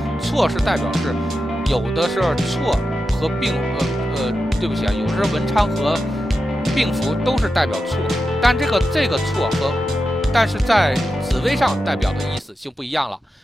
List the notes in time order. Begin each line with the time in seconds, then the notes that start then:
Already playing: D2 A#2 G3 D4
0.05 F4
0.23 A#1 A#2, closed hi-hat
0.41 G3
0.59 D2 D4, kick, closed hi-hat
0.76 F4, closed hi-hat
0.94 E2 G3, snare, closed hi-hat
1.13 F4
1.30 D2 G3, closed hi-hat
1.49 F4
1.66 C2, kick, closed hi-hat
1.85 G3
2.02 B3, closed hi-hat
2.21 C2 E4, snare
2.38 B1 G3, snare, closed hi-hat
2.56 E4
2.72 A1 G3, kick, closed hi-hat
2.92 E4
3.09 B1, kick, closed hi-hat
3.27 G3
3.45 C2 B3, closed hi-hat
3.63 E4
3.80 B1 G3, snare, closed hi-hat
3.99 E4
4.16 A1 A2, closed hi-hat
4.34 D4
4.52 A1 A2, kick, closed hi-hat
4.70 G3
4.88 C4, kick, closed hi-hat
5.06 A1 D4, snare
5.23 C2 G3, snare, closed hi-hat
5.41 D4
5.58 A1 G3, kick, closed hi-hat
5.76 D4, closed hi-hat
5.95 C2 A2, closed hi-hat
6.13 G3
6.31 D2 C4, kick, closed hi-hat
6.49 D4
6.65 C2 G3, snare, closed hi-hat
6.84 D4
7.02 A1 G3, closed hi-hat
7.20 D4
7.38 F1 F3, kick, closed hi-hat
7.56 C4
7.73 E4, closed hi-hat
7.91 F1 A4
8.09 E1 C4, snare, closed hi-hat
8.28 A4
8.45 E1 C4, kick, closed hi-hat
8.62 A4, closed hi-hat
8.81 F1 F3, kick, closed hi-hat
8.99 C4
9.17 G1 E4, closed hi-hat
9.34 A4, closed hi-hat
9.51 F1 C4, snare, closed hi-hat
9.71 A4
9.88 F1 C4, closed hi-hat
10.06 A4
10.23 G1 G2, kick, closed hi-hat
10.42 F3
10.60 B3, kick, closed hi-hat
10.77 G1 D4
10.95 G1 F3, snare, closed hi-hat
11.13 D4
11.30 B1 F3, kick, closed hi-hat
11.48 D4, closed hi-hat
11.66 G2, closed hi-hat
11.85 F3
12.02 G1 B3, kick, closed hi-hat
12.20 D4, closed hi-hat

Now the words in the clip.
错是代表是有的是错和病呃呃对不起啊，有的是文昌和病符都是代表错，但这个这个错和但是在紫薇上代表的意思就不一样了。